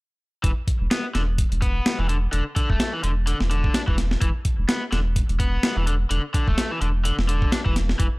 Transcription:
0.44 E1 E3, kick, closed hi-hat
0.68 kick, closed hi-hat
0.81 E1
0.91 B3, snare, closed hi-hat
1.15 E1 D3, snare, closed hi-hat
1.38 kick, closed hi-hat
1.52 E1, closed hi-hat
1.62 B3, kick, closed hi-hat
1.86 snare, closed hi-hat
1.99 E1 E3
2.09 D3, closed hi-hat
2.32 E1 D3, closed hi-hat
2.56 D3, kick, closed hi-hat
2.70 E1 A3, kick
2.80 snare, closed hi-hat
2.93 E3
3.04 E1 D3, closed hi-hat
3.27 D3, closed hi-hat
3.40 E1, snare
3.51 D3, closed hi-hat
3.64 kick
3.74 D4, snare, closed hi-hat
3.88 E1 E3, kick
3.98 snare, closed hi-hat
4.11 snare
4.21 E1 E3, kick, closed hi-hat
4.45 kick, closed hi-hat
4.59 E1
4.69 B3, snare, closed hi-hat
4.92 E1 D3, snare, closed hi-hat
5.16 kick, closed hi-hat
5.29 E1, closed hi-hat
5.40 B3, kick, closed hi-hat
5.63 snare, closed hi-hat
5.77 E1 E3
5.87 D3, closed hi-hat
6.10 E1 D3, closed hi-hat
6.34 D3, kick, closed hi-hat
6.48 E1 A3, kick
6.58 snare, closed hi-hat
6.71 E3
6.81 E1 D3, closed hi-hat
7.05 D3, closed hi-hat
7.18 E1, snare
7.29 D3, closed hi-hat
7.42 kick
7.52 D4, snare, closed hi-hat
7.66 E1 E3, kick
7.76 snare, closed hi-hat
7.89 snare
7.99 E1 E3, kick, closed hi-hat

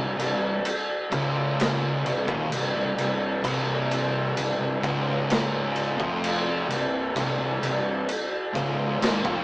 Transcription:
Already playing: C1 C2
0.18 C1 C2, crash
0.65 crash
1.12 C#1 C#2, kick, crash
1.60 snare, crash
2.03 C1 C2, crash
2.27 D#1 D#2, kick
2.51 C1 C2, crash
2.75 C1 C2
2.97 C1 C2, crash
3.44 C1 C2, kick, crash
3.91 crash
4.36 C1 C2, crash
4.60 C1 C2
4.83 C#1 C#2, kick, crash
5.30 snare, crash
5.76 crash
6.00 F1 F2, kick
6.24 crash
6.69 C1 C2, crash
7.16 C1 C2, kick, crash
7.39 C1 C2
7.63 C1 C2, crash
8.09 crash
8.54 C#1 C#2, kick, crash
9.01 G#1 G#2, snare, crash
9.24 F1 F2, kick

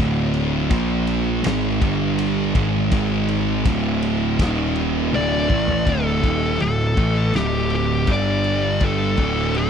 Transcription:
Already playing: D1 D2 A2 D3
0.34 ride
0.69 A#1 A#2 F3 A#3, kick, ride
1.07 ride
1.43 G#1 G#2 D#3 G#3, snare, ride
1.80 G1 G2 D3 G3, kick, ride
2.18 ride
2.55 G#1 G#2 D#3 G#3, kick, ride
2.91 G#1 G#2 D#3 G#3, kick, ride
3.28 ride
3.65 D1 D2 A2 D3, kick, ride
4.02 ride
4.39 D#1 D#2 A#2 D#3, kick, snare, ride
4.76 ride
5.12 D1 D2 A2 D3 D5, high tom
5.49 A1 A2 E3 A3, kick
5.68 floor tom
5.85 D1 D2 A2 D3 A4, kick, crash
6.22 D#1 D#2 A#2 D#3, kick, crash
6.60 D1 D2 A2 A4, crash
6.97 A1 A2 E3 A3, kick, crash
7.33 D1 D2 A2 D3 G4, snare, crash
7.70 crash
7.75 G4
8.07 G1 G2 D3 G3, kick, crash
8.11 D5
8.44 crash
8.80 A4, kick, crash
9.17 D1 D2 A2 D3, kick, crash
9.54 A4, crash

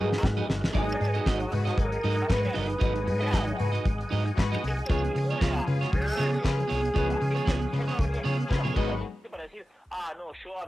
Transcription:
Already playing: G#2 F#3 G#3 B3 D#4 F#4 G#4 A#4 B4
0.04 G#4
0.11 muted clean electric guitar stroke, snare
0.22 G#2, muted clean electric guitar stroke, kick, snare, muted conga, high conga
0.37 D#4 F#4 B4 D#5, muted conga, high conga
0.47 G1, muted clean electric guitar stroke, snare, low conga
0.61 muted clean electric guitar stroke, snare
0.73 G#1 F#3 G#3 A#3 D#4 F#4 G#4 B4 D#5 F#5 G#5, kick, closed hi-hat, muted conga, low conga
0.77 B3 G#4
0.89 muted clean electric guitar stroke, closed hi-hat
1.00 G#2, muted clean electric guitar stroke, open hi-hat
1.14 D#4 F#4 B4 D#5, closed hi-hat
1.25 G#1 D#4 F#4 B4 D#5, kick, snare, clap, muted conga, high conga
1.40 muted clean electric guitar stroke, closed hi-hat, muted conga, high conga
1.52 G#2 G#3 F#4 B4, muted clean electric guitar stroke, open hi-hat, low conga
1.65 D#4 F#4 B4 D#5, snare, closed hi-hat
1.77 G#1 A#4, muted clean electric guitar stroke, kick, closed hi-hat, high conga
1.92 muted clean electric guitar stroke, closed hi-hat, muted conga
2.04 G#2 D#4 F#4 B4 D#5, open hi-hat, high conga
2.17 muted clean electric guitar stroke, closed hi-hat
2.29 G#2 G#3 F#4 B4, muted clean electric guitar stroke, kick, snare, clap, muted conga, high conga
2.42 muted clean electric guitar stroke, closed hi-hat, muted conga, high conga
2.54 G1 D#4 F#4 B4 D#5, open hi-hat, low conga
2.59 B4
2.68 muted clean electric guitar stroke, closed hi-hat
2.79 G#1 F#3 G#3 B3 D#4 F#4 B4 D#5, kick, closed hi-hat, low conga
2.83 D#4 A4
2.90 B4
2.95 muted clean electric guitar stroke, closed hi-hat, muted conga
3.06 G#2, muted clean electric guitar stroke, open hi-hat
3.21 D#4 F#4 B4 D#5, closed hi-hat
3.32 G#1 D#4 F#4 B4 D#5, kick, snare, clap, muted conga, high conga
3.46 muted clean electric guitar stroke, closed hi-hat, muted conga, high conga
3.57 G#2 G#3 F#4 B4, muted clean electric guitar stroke, open hi-hat, low conga
3.72 D#4 F#4 B4 D#5, closed hi-hat
3.85 G#1, kick, closed hi-hat, muted conga, high conga
3.98 muted clean electric guitar stroke, closed hi-hat, muted conga
4.10 G#2 D#4 F#4 B4 D#5, open hi-hat, high conga
4.25 muted clean electric guitar stroke, closed hi-hat
4.37 G#2 G#3 F#4 B4, muted clean electric guitar stroke, kick, snare, clap, high conga
4.52 D#4 F#4 B4 D#5, closed hi-hat, muted conga, high conga
4.64 C2, muted clean electric guitar stroke, open hi-hat, low conga
4.77 muted clean electric guitar stroke, closed hi-hat
4.89 C#2 F3 G#3 B3 C#4 F4 G#4 C#5 F5, kick, closed hi-hat, muted conga, low conga
5.04 muted clean electric guitar stroke, closed hi-hat, muted conga
5.15 C#3, muted clean electric guitar stroke, open hi-hat
5.30 B3 F4 G#4 C#5, closed hi-hat
5.41 C#2 B3 F4 G#4 C#5, kick, snare, clap, muted conga, high conga
5.55 muted clean electric guitar stroke, closed hi-hat, muted conga, high conga
5.67 C#3 G#3 F4 B4, muted clean electric guitar stroke, open hi-hat, low conga
5.81 B3 F4 F#4 G#4 C#5, snare, closed hi-hat
5.91 C#2 G#4, muted clean electric guitar stroke, kick, closed hi-hat, muted conga, high conga
6.06 muted clean electric guitar stroke, closed hi-hat
6.17 C#3 B3 F4 G#4 C#5, open hi-hat, high conga
6.32 muted clean electric guitar stroke, closed hi-hat
6.43 C#3 G#3 F4 B4, muted clean electric guitar stroke, kick, snare, clap, high conga
6.58 muted clean electric guitar stroke, closed hi-hat, high conga
6.68 C2 B3 F4 G#4 C#5, open hi-hat, low conga
6.82 muted clean electric guitar stroke, closed hi-hat
6.94 C#2 F3 G#3 B3 C#4 F4 G#4 C#5, kick, closed hi-hat, muted conga, low conga
6.98 B4
7.09 muted clean electric guitar stroke, closed hi-hat, muted conga
7.20 C#3, muted clean electric guitar stroke, open hi-hat
7.35 B3 F4 G#4 C#5, closed hi-hat
7.45 C#2 B3 F4 G#4 C#5, kick, snare, clap, muted conga, high conga
7.61 muted clean electric guitar stroke, closed hi-hat, high conga
7.72 C#3 G#3 F4 B4, muted clean electric guitar stroke, open hi-hat, low conga
7.88 B3 F4 G#4 C#5, snare, closed hi-hat
7.99 C#2, muted clean electric guitar stroke, kick, closed hi-hat, high conga
8.13 muted clean electric guitar stroke, closed hi-hat, muted conga
8.24 C#3 B3 F4 G#4 C#5, open hi-hat, high conga
8.38 muted clean electric guitar stroke, closed hi-hat
8.49 C#3 G#3 F4 B4, muted clean electric guitar stroke, kick, snare, high conga
8.64 B3 F4 G#4 C#5, high tom, muted conga, high conga
8.75 G#1 F#3 G#3 B3 D#4 F#4 G#4 A#4 B4 D#5 F#5, kick, crash, high conga

